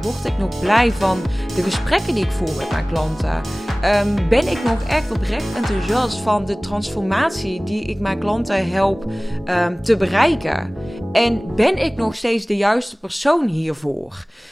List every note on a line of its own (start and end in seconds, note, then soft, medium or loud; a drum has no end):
0.00 0.23 F#1 medium
0.00 0.16 E3 medium
0.00 0.17 A3 loud
0.00 0.16 C#4 medium
0.00 0.15 G#4 loud
0.00 open hi-hat loud
0.16 0.27 A3 soft
0.16 0.28 C#4 medium
0.16 0.27 G#4 medium
0.27 0.47 E2 loud
0.27 0.65 E3 medium
0.27 0.62 B3 loud
0.27 0.65 B3 medium
0.27 0.62 D4 medium
0.27 0.65 D4 loud
0.27 0.62 E4 medium
0.27 0.62 A4 loud
0.27 0.63 A4 loud
0.27 kick loud
0.52 0.62 E1 medium
0.52 open hi-hat loud
0.64 0.75 B3 medium
0.64 0.75 B3 soft
0.64 0.75 D4 medium
0.64 0.76 D4 medium
0.64 0.75 E4 medium
0.64 0.75 G#4 loud
0.64 0.76 A4 medium
0.64 clap soft
0.76 0.96 E2 loud
0.76 0.98 E3 medium
0.76 1.00 B3 medium
0.76 1.01 D4 medium
0.76 1.01 A4 loud
0.76 kick loud
0.76 clap loud
0.90 open hi-hat medium
1.00 1.11 E1 medium
1.00 1.23 E3 medium
1.00 1.35 A3 medium
1.00 1.25 B3 medium
1.00 1.35 C#4 medium
1.00 1.26 D4 medium
1.00 1.35 E4 medium
1.00 1.26 A4 medium
1.00 1.35 B4 loud
1.00 open hi-hat loud
1.24 1.36 A2 loud
1.24 1.38 E3 medium
1.24 1.39 A3 medium
1.24 1.38 C#4 medium
1.24 1.36 G#4 medium
1.24 kick loud
1.38 1.71 A3 medium
1.38 1.48 A3 medium
1.38 1.71 C#4 medium
1.38 1.50 C#4 medium
1.38 1.71 E4 medium
1.38 1.49 G#4 medium
1.38 1.72 G#4 medium
1.48 1.60 A1 medium
1.48 1.72 E3 medium
1.48 1.73 A3 medium
1.48 1.74 C#4 medium
1.48 1.74 G#4 medium
1.48 open hi-hat loud
1.63 clap soft
1.73 1.84 A2 medium
1.73 2.11 E3 medium
1.73 1.81 A3 loud
1.73 2.12 A3 medium
1.73 1.81 C#4 medium
1.73 1.81 E4 medium
1.73 2.10 G#4 loud
1.73 1.81 A4 loud
1.73 kick loud
1.73 clap loud
1.98 2.18 A1 loud
1.98 open hi-hat loud
2.11 2.22 A3 medium
2.11 2.22 C#4 medium
2.11 2.22 G#4 medium
2.22 2.42 F#2 loud
2.22 2.60 E3 medium
2.22 2.57 A3 loud
2.22 2.61 A3 medium
2.22 2.60 C#4 loud
2.22 2.57 E4 medium
2.22 2.57 F#4 medium
2.22 2.57 G#4 loud
2.22 2.58 G#4 loud
2.22 kick loud
2.47 2.58 F#1 medium
2.47 open hi-hat loud
2.60 2.70 A3 medium
2.60 2.71 C#4 medium
2.60 2.70 E4 medium
2.60 2.70 F#4 medium
2.60 2.71 G#4 medium
2.60 2.70 G#4 loud
2.60 muted fingered electric bass stroke soft
2.71 2.91 F#2 loud
2.71 2.94 E3 loud
2.71 2.95 A3 medium
2.71 2.96 C#4 loud
2.71 2.97 G#4 loud
2.71 kick loud
2.71 clap loud
2.95 3.06 F#1 medium
2.95 3.09 E3 medium
2.95 3.30 A3 medium
2.95 3.09 A3 medium
2.95 3.09 C#4 medium
2.95 3.30 E4 medium
2.95 3.30 F#4 medium
2.95 3.07 G#4 medium
2.95 3.31 B4 loud
2.95 kick medium
2.95 open hi-hat loud
3.08 3.19 A3 soft
3.08 3.20 C#4 medium
3.08 3.20 G#4 medium
3.19 3.31 F#2 loud
3.19 3.33 E3 medium
3.19 3.34 A3 medium
3.19 3.33 C#4 medium
3.19 3.32 G#4 medium
3.19 kick loud
3.33 3.66 A3 medium
3.33 3.44 A3 medium
3.33 3.45 C#4 medium
3.33 3.66 E4 medium
3.33 3.66 F#4 medium
3.33 3.44 G#4 medium
3.33 3.66 G#4 medium
3.33 muted fingered electric bass stroke soft
3.44 3.55 F#1 medium
3.44 3.58 E3 medium
3.44 3.58 A3 medium
3.44 3.58 C#4 medium
3.44 3.56 G#4 medium
3.44 open hi-hat loud
3.57 3.68 A3 soft
3.57 3.69 C#4 medium
3.57 3.69 G#4 medium
3.57 muted fingered electric bass stroke soft
3.68 3.80 F#2 medium
3.68 4.07 E3 medium
3.68 3.76 A3 medium
3.68 4.07 A3 loud
3.68 4.07 C#4 loud
3.68 3.76 E4 medium
3.68 3.76 F#4 medium
3.68 4.05 G#4 loud
3.68 3.76 A4 loud
3.68 kick loud
3.68 clap loud
3.93 4.13 F#1 loud
3.93 open hi-hat loud
4.06 4.18 A3 medium
4.06 4.18 C#4 medium
4.06 4.17 G#4 medium
4.17 4.37 E2 loud
4.17 4.55 E3 medium
4.17 4.52 B3 medium
4.17 4.56 B3 loud
4.17 4.52 D4 medium
4.17 4.55 D4 medium
4.17 4.52 E4 medium
4.17 4.53 A4 loud
4.17 4.54 A4 loud
4.17 kick loud
4.42 4.53 E1 medium
4.42 open hi-hat loud
4.55 4.65 B3 medium
4.55 4.66 B3 soft
4.55 4.65 D4 medium
4.55 4.66 D4 medium
4.55 4.65 E4 medium
4.55 4.65 G#4 loud
4.55 4.66 A4 medium
4.55 clap soft
4.66 4.86 E2 loud
4.66 4.89 E3 medium
4.66 4.90 B3 medium
4.66 4.92 A4 loud
4.66 kick loud
4.66 clap loud
4.80 open hi-hat medium
4.90 5.01 E1 medium
4.90 5.04 E3 medium
4.90 5.25 A3 medium
4.90 5.05 B3 medium
4.90 5.25 C#4 medium
4.90 5.04 D4 medium
4.90 5.26 E4 medium
4.90 5.02 A4 medium
4.90 5.26 B4 loud
4.90 kick medium
4.90 open hi-hat loud
5.04 5.15 B3 soft
5.04 5.16 D4 medium
5.04 5.15 A4 medium
5.14 5.26 A2 loud
5.14 5.28 E3 medium
5.14 5.29 A3 medium
5.14 5.29 C#4 medium
5.14 5.27 G#4 medium
5.14 kick loud
5.28 5.37 A3 medium
5.28 5.39 A3 soft
5.28 5.37 C#4 medium
5.28 5.40 C#4 medium
5.28 5.38 E4 medium
5.28 5.39 G#4 medium
5.28 5.38 G#4 medium
5.28 muted fingered electric bass stroke soft
5.39 5.50 A1 medium
5.39 5.53 E3 medium
5.39 5.51 A3 medium
5.39 5.53 A3 medium
5.39 5.51 C#4 medium
5.39 5.53 C#4 medium
5.39 5.51 E4 medium
5.39 5.52 F#4 medium
5.39 5.51 G#4 medium
5.39 open hi-hat loud
5.52 5.63 A3 soft
5.52 5.64 C#4 medium
5.52 5.64 G#4 medium
5.52 clap soft
5.63 5.84 A2 medium
5.63 6.02 E3 medium
5.63 6.02 A3 medium
5.63 6.00 G#4 loud
5.63 kick loud
5.63 clap loud
5.77 5.86 A3 medium
5.77 5.86 C#4 medium
5.77 5.86 E4 medium
5.77 5.86 F#4 medium
5.88 6.08 A1 loud
5.88 6.10 A3 medium
5.88 6.10 C#4 medium
5.88 6.10 E4 medium
5.88 6.10 A4 medium
5.88 open hi-hat loud
6.01 6.12 A3 medium
6.01 6.13 C#4 medium
6.01 6.12 G#4 medium
6.11 6.33 F#2 medium
6.11 7.09 E3 medium
6.11 6.47 A3 medium
6.11 7.10 A3 medium
6.11 7.11 C#4 medium
6.11 6.47 E4 medium
6.11 6.48 F#4 medium
6.11 6.48 G#4 loud
6.16 7.12 G#4 loud
6.37 6.48 F#1 medium
6.50 6.60 A3 medium
6.50 6.60 E4 medium
6.50 6.60 F#4 medium
6.50 6.61 G#4 medium
6.50 muted fingered electric bass stroke soft
6.62 6.81 F#2 medium
6.86 6.97 F#1 medium
6.86 7.20 A3 medium
6.86 7.21 E4 medium
6.86 7.21 F#4 medium
6.86 7.21 B4 medium
7.10 7.21 F#2 medium
7.10 7.34 E3 medium
7.10 7.35 A3 medium
7.10 7.35 C#4 medium
7.10 7.33 G#4 medium
7.24 7.56 A3 medium
7.24 7.57 E4 medium
7.24 7.57 F#4 medium
7.24 7.57 G#4 medium
7.24 muted fingered electric bass stroke soft
7.34 7.46 F#1 medium
7.34 8.08 A3 medium
7.34 8.09 C#4 medium
7.34 8.08 G#4 medium
7.59 7.70 F#2 medium
7.59 7.66 A3 medium
7.59 7.67 E4 medium
7.59 7.67 F#4 medium
7.59 7.67 A4 loud
7.84 8.03 F#1 medium
8.07 8.28 E2 medium
8.07 9.04 E3 medium
8.07 8.42 B3 medium
8.07 9.06 B3 medium
8.07 8.43 D4 medium
8.07 9.07 D4 loud
8.07 8.43 E4 medium
8.07 8.43 A4 loud
8.12 9.08 A4 medium
8.33 8.43 E1 medium
8.46 8.55 B3 medium
8.46 8.55 D4 medium
8.46 8.56 E4 medium
8.46 8.56 G#4 medium
8.57 8.77 E2 medium
8.81 8.92 E1 medium
8.81 9.16 A3 medium
8.81 9.16 C#4 medium
8.81 9.16 E4 medium
8.81 9.16 B4 loud
9.05 9.16 A2 medium
9.05 9.30 E3 medium
9.05 9.30 A3 medium
9.05 9.30 C#4 medium
9.05 9.28 G#4 medium
9.19 9.52 A3 medium
9.19 9.52 C#4 medium
9.19 9.52 E4 medium
9.19 9.52 G#4 medium
9.19 muted fingered electric bass stroke soft
9.29 9.41 A1 medium
9.29 10.03 A3 medium
9.29 10.04 C#4 medium
9.29 10.03 G#4 medium
9.44 muted fingered electric bass stroke soft
9.54 9.65 A2 medium
9.54 9.62 A3 medium
9.54 9.62 C#4 medium
9.54 9.62 E4 medium
9.54 9.62 A4 loud
9.79 9.99 A1 medium
10.02 10.23 F#2 medium
10.02 10.99 E3 medium
10.02 10.38 A3 medium
10.02 11.01 A3 medium
10.02 11.01 C#4 loud
10.02 10.38 E4 medium
10.02 10.38 F#4 medium
10.02 10.38 G#4 loud
10.07 11.02 G#4 medium
10.27 10.38 F#1 medium
10.41 10.50 A3 medium
10.41 10.51 E4 medium
10.41 10.51 F#4 medium
10.41 10.51 G#4 medium
10.41 muted fingered electric bass stroke soft
10.52 10.72 F#2 medium
10.76 10.87 F#1 medium
10.76 11.11 A3 medium
10.76 11.11 E4 medium
10.76 11.11 F#4 medium
10.76 11.11 B4 medium
11.00 11.11 F#2 medium
11.00 11.25 E3 medium
11.00 11.25 A3 medium
11.00 11.25 C#4 medium
11.00 11.23 G#4 medium
11.13 11.47 A3 medium
11.13 11.47 E4 medium
11.13 11.47 F#4 medium
11.13 11.47 G#4 medium
11.13 muted fingered electric bass stroke soft
11.24 11.36 F#1 medium
11.24 11.98 A3 soft
11.24 11.99 C#4 medium
11.24 11.98 G#4 medium
11.49 11.60 F#2 medium
11.49 11.57 A3 medium
11.49 11.57 E4 medium
11.49 11.57 F#4 medium
11.49 11.57 A4 loud
11.74 11.94 F#1 medium
11.97 12.12 E2 medium
11.97 12.12 E3 medium
11.97 12.12 B3 medium
11.97 12.12 D4 medium
11.97 12.12 E4 medium
11.97 12.12 A4 loud
12.02 12.12 A4 medium